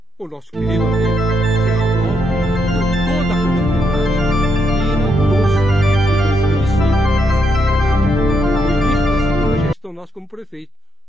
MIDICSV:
0, 0, Header, 1, 2, 480
1, 0, Start_track
1, 0, Tempo, 500417
1, 529, Time_signature, 3, 2, 24, 8
1, 9335, End_track
2, 0, Start_track
2, 0, Title_t, "Pipe organ"
2, 0, Program_c, 0, 19
2, 532, Note_on_c, 0, 33, 75
2, 532, Note_on_c, 0, 45, 74
2, 652, Note_on_c, 0, 52, 54
2, 759, Note_off_c, 0, 52, 0
2, 770, Note_on_c, 0, 60, 58
2, 877, Note_off_c, 0, 60, 0
2, 890, Note_on_c, 0, 69, 63
2, 997, Note_off_c, 0, 69, 0
2, 1006, Note_on_c, 0, 72, 62
2, 1115, Note_off_c, 0, 72, 0
2, 1129, Note_on_c, 0, 76, 55
2, 1237, Note_off_c, 0, 76, 0
2, 1248, Note_on_c, 0, 72, 61
2, 1356, Note_off_c, 0, 72, 0
2, 1374, Note_on_c, 0, 81, 85
2, 1480, Note_off_c, 0, 81, 0
2, 1491, Note_on_c, 0, 72, 67
2, 1599, Note_off_c, 0, 72, 0
2, 1606, Note_on_c, 0, 76, 58
2, 1717, Note_off_c, 0, 76, 0
2, 1724, Note_on_c, 0, 69, 61
2, 1836, Note_off_c, 0, 69, 0
2, 1855, Note_on_c, 0, 52, 57
2, 1940, Note_off_c, 0, 33, 0
2, 1940, Note_off_c, 0, 45, 0
2, 1958, Note_off_c, 0, 52, 0
2, 1976, Note_on_c, 0, 29, 75
2, 1976, Note_on_c, 0, 41, 69
2, 2100, Note_on_c, 0, 48, 56
2, 2207, Note_off_c, 0, 48, 0
2, 2213, Note_on_c, 0, 60, 58
2, 2323, Note_off_c, 0, 60, 0
2, 2328, Note_on_c, 0, 69, 60
2, 2441, Note_off_c, 0, 69, 0
2, 2452, Note_on_c, 0, 72, 68
2, 2564, Note_off_c, 0, 72, 0
2, 2569, Note_on_c, 0, 77, 59
2, 2682, Note_off_c, 0, 77, 0
2, 2694, Note_on_c, 0, 72, 68
2, 2805, Note_off_c, 0, 72, 0
2, 2808, Note_on_c, 0, 81, 79
2, 2922, Note_off_c, 0, 81, 0
2, 2941, Note_on_c, 0, 72, 72
2, 3049, Note_off_c, 0, 72, 0
2, 3063, Note_on_c, 0, 77, 64
2, 3171, Note_off_c, 0, 77, 0
2, 3182, Note_on_c, 0, 69, 66
2, 3290, Note_off_c, 0, 69, 0
2, 3306, Note_on_c, 0, 48, 56
2, 3386, Note_off_c, 0, 29, 0
2, 3386, Note_off_c, 0, 41, 0
2, 3407, Note_off_c, 0, 48, 0
2, 3425, Note_on_c, 0, 38, 77
2, 3429, Note_on_c, 0, 26, 82
2, 3544, Note_on_c, 0, 45, 57
2, 3651, Note_off_c, 0, 45, 0
2, 3655, Note_on_c, 0, 62, 60
2, 3765, Note_off_c, 0, 62, 0
2, 3773, Note_on_c, 0, 69, 66
2, 3884, Note_off_c, 0, 69, 0
2, 3888, Note_on_c, 0, 72, 71
2, 4001, Note_off_c, 0, 72, 0
2, 4016, Note_on_c, 0, 77, 66
2, 4126, Note_off_c, 0, 77, 0
2, 4134, Note_on_c, 0, 74, 70
2, 4245, Note_off_c, 0, 74, 0
2, 4253, Note_on_c, 0, 81, 92
2, 4364, Note_off_c, 0, 81, 0
2, 4371, Note_on_c, 0, 74, 72
2, 4483, Note_off_c, 0, 74, 0
2, 4488, Note_on_c, 0, 77, 65
2, 4602, Note_off_c, 0, 77, 0
2, 4612, Note_on_c, 0, 69, 75
2, 4724, Note_off_c, 0, 69, 0
2, 4731, Note_on_c, 0, 45, 61
2, 4825, Note_off_c, 0, 38, 0
2, 4827, Note_off_c, 0, 26, 0
2, 4838, Note_off_c, 0, 45, 0
2, 4852, Note_on_c, 0, 31, 88
2, 4852, Note_on_c, 0, 43, 81
2, 4977, Note_on_c, 0, 50, 66
2, 5086, Note_off_c, 0, 50, 0
2, 5102, Note_on_c, 0, 62, 64
2, 5209, Note_off_c, 0, 62, 0
2, 5218, Note_on_c, 0, 67, 68
2, 5326, Note_off_c, 0, 67, 0
2, 5342, Note_on_c, 0, 71, 70
2, 5448, Note_off_c, 0, 71, 0
2, 5458, Note_on_c, 0, 77, 68
2, 5566, Note_off_c, 0, 77, 0
2, 5580, Note_on_c, 0, 74, 78
2, 5687, Note_off_c, 0, 74, 0
2, 5697, Note_on_c, 0, 79, 102
2, 5804, Note_off_c, 0, 79, 0
2, 5816, Note_on_c, 0, 74, 76
2, 5924, Note_off_c, 0, 74, 0
2, 5931, Note_on_c, 0, 77, 78
2, 6040, Note_off_c, 0, 77, 0
2, 6058, Note_on_c, 0, 67, 79
2, 6164, Note_off_c, 0, 67, 0
2, 6167, Note_on_c, 0, 50, 61
2, 6252, Note_off_c, 0, 31, 0
2, 6253, Note_off_c, 0, 43, 0
2, 6272, Note_off_c, 0, 50, 0
2, 6286, Note_on_c, 0, 24, 88
2, 6286, Note_on_c, 0, 36, 94
2, 6413, Note_on_c, 0, 43, 65
2, 6520, Note_off_c, 0, 43, 0
2, 6524, Note_on_c, 0, 64, 72
2, 6635, Note_off_c, 0, 64, 0
2, 6642, Note_on_c, 0, 67, 77
2, 6754, Note_off_c, 0, 67, 0
2, 6763, Note_on_c, 0, 72, 78
2, 6874, Note_off_c, 0, 72, 0
2, 6890, Note_on_c, 0, 76, 72
2, 6996, Note_on_c, 0, 72, 85
2, 6998, Note_off_c, 0, 76, 0
2, 7110, Note_off_c, 0, 72, 0
2, 7123, Note_on_c, 0, 79, 95
2, 7234, Note_off_c, 0, 79, 0
2, 7239, Note_on_c, 0, 76, 83
2, 7352, Note_off_c, 0, 76, 0
2, 7361, Note_on_c, 0, 72, 80
2, 7473, Note_off_c, 0, 72, 0
2, 7483, Note_on_c, 0, 67, 78
2, 7594, Note_off_c, 0, 67, 0
2, 7600, Note_on_c, 0, 43, 64
2, 7689, Note_off_c, 0, 24, 0
2, 7689, Note_off_c, 0, 36, 0
2, 7707, Note_off_c, 0, 43, 0
2, 7713, Note_on_c, 0, 38, 92
2, 7714, Note_on_c, 0, 26, 94
2, 7839, Note_on_c, 0, 45, 75
2, 7951, Note_off_c, 0, 45, 0
2, 7956, Note_on_c, 0, 62, 73
2, 8069, Note_off_c, 0, 62, 0
2, 8088, Note_on_c, 0, 65, 76
2, 8196, Note_off_c, 0, 65, 0
2, 8207, Note_on_c, 0, 69, 72
2, 8314, Note_off_c, 0, 69, 0
2, 8332, Note_on_c, 0, 77, 87
2, 8437, Note_off_c, 0, 77, 0
2, 8448, Note_on_c, 0, 74, 81
2, 8553, Note_off_c, 0, 74, 0
2, 8576, Note_on_c, 0, 77, 76
2, 8678, Note_off_c, 0, 77, 0
2, 8691, Note_on_c, 0, 74, 85
2, 8794, Note_off_c, 0, 74, 0
2, 8816, Note_on_c, 0, 77, 74
2, 8917, Note_off_c, 0, 77, 0
2, 8935, Note_on_c, 0, 65, 79
2, 9036, Note_off_c, 0, 65, 0
2, 9055, Note_on_c, 0, 45, 62
2, 9113, Note_off_c, 0, 26, 0
2, 9113, Note_off_c, 0, 38, 0
2, 9151, Note_off_c, 0, 45, 0
2, 9171, Note_on_c, 0, 40, 83
2, 9174, Note_on_c, 0, 28, 90
2, 9294, Note_on_c, 0, 47, 63
2, 9335, Note_off_c, 0, 28, 0
2, 9335, Note_off_c, 0, 40, 0
2, 9335, Note_off_c, 0, 47, 0
2, 9335, End_track
0, 0, End_of_file